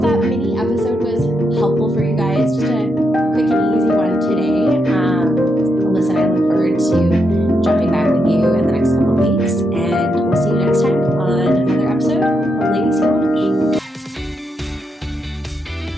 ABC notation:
X:1
M:3/4
L:1/16
Q:1/4=79
K:Cdor
V:1 name="Felt piano"
B4 A4 B4 | e4 g2 f2 e4 | d4 c4 e2 z2 | c4 e2 d2 c4 |
d4 f2 e2 B4 | e4 g2 f2 e4 |]
V:2 name="Felt piano"
G,, [B,F] G, [B,F]2 [B,F] D, [B,F] G, [B,F] D, [B,F] | C, [B,E] B, [B,E]2 [B,E] G, [B,E] B, [B,E] G, [B,E] | C, [B,E] B, [B,E]2 [B,E] G, [B,E] B, [B,E] G, [B,E] | F,, [A,F] G, [A,F]2 [A,F] C, [A,F] G, [A,F] C, [A,F] |
G,, [B,F] G, [B,F]2 [B,F] D, [B,F] G, [B,F] D, [B,F] | C, [B,E] B, [B,E]2 [B,E] G, [B,E] B, [B,E] G, [B,E] |]